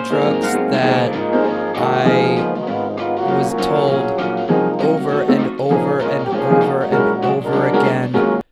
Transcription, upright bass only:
0.00 0.20 A#1 medium
0.22 0.80 G#1 medium
0.82 1.11 C#2 medium
1.13 1.42 G#2 medium
1.44 2.02 G#1 medium
2.05 2.51 C#2 medium
2.55 2.65 D2 medium
2.67 3.24 G#1 medium
3.26 3.55 F#1 medium
3.57 3.86 F1 medium
3.87 4.16 A#1 medium
4.18 4.47 A#1 medium
4.48 5.06 C2 medium
5.10 5.68 F2 medium
5.71 6.28 A#1 medium
6.32 6.90 F1 medium
6.93 7.50 A#1 medium
7.53 7.99 F#1 medium
8.02 muted upright bass stroke soft
8.13 8.41 D#2 medium

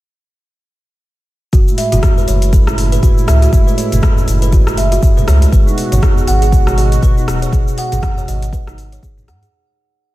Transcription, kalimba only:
1.53 1.66 F#4 medium
1.78 1.91 E5 loud
1.92 2.02 F#4 loud
2.18 2.27 B4 medium
2.28 2.41 C#5 medium
2.53 2.66 A4 medium
2.67 2.77 C#4 medium
2.92 2.98 B4 medium
3.03 3.16 F#4 medium
3.28 3.41 E5 loud
3.42 3.52 F#4 loud
3.67 3.77 B4 medium
3.78 3.91 C#5 medium
4.03 4.16 A4 medium
4.17 4.27 C#4 medium
4.42 4.48 B4 medium
4.53 4.66 F#4 medium
4.78 4.91 E5 loud
4.92 5.02 F#4 loud
5.17 5.27 B4 medium
5.28 5.41 C#5 medium
5.52 5.66 B4 medium
5.67 5.77 D#4 medium
5.92 5.98 C#5 medium
6.03 6.16 G#4 medium
6.28 6.41 F#5 loud
6.42 6.52 G#4 loud
6.67 6.77 C#5 medium
6.78 6.91 D#5 medium
7.03 7.17 B4 medium
7.17 7.27 D#4 medium
7.42 7.48 C#5 medium
7.53 7.66 G#4 medium
7.78 7.91 F#5 loud
7.93 8.02 G#4 loud
8.18 8.28 C#5 medium
8.28 8.41 D#5 medium
8.53 8.67 B4 medium
8.68 8.77 D#4 medium
8.93 8.98 C#5 medium
9.03 9.16 G#4 medium
9.28 9.41 F#5 loud
9.43 9.52 G#4 loud

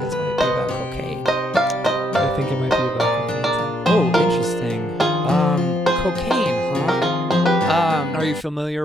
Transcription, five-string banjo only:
0.38 1.21 C5 medium
0.38 1.27 D#5 medium
1.26 1.52 C5 medium
1.26 1.56 D#5 medium
1.56 1.82 D5 medium
1.56 1.85 F5 medium
1.84 2.11 C5 medium
1.84 2.14 D#5 medium
2.15 2.67 D5 medium
2.15 2.72 F5 medium
2.71 2.97 C5 medium
2.71 2.98 D#5 medium
3.00 3.40 A#4 medium
3.00 3.43 D5 medium
3.44 3.82 A#4 medium
3.44 3.82 D5 medium
3.86 3.93 G#4 medium
3.86 3.93 C5 medium
4.14 4.96 F4 medium
4.14 4.96 A#4 medium
5.00 5.82 F4 medium
5.00 5.85 G#4 medium
5.86 6.28 G#4 medium
5.86 6.30 C5 medium
6.31 6.85 G#4 medium
6.31 6.84 C5 medium
6.88 7.01 G4 soft
6.88 7.02 A#4 medium
7.02 7.29 F4 medium
7.02 7.28 G#4 medium
7.31 7.45 G#4 medium
7.31 7.45 C5 medium
7.46 8.41 G4 medium
7.46 8.41 B4 medium

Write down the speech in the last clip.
guess might be about cocaine. I think it might be about cocaine, Tim. Oh, interesting. Um, cocaine, huh? Um, Are you familiar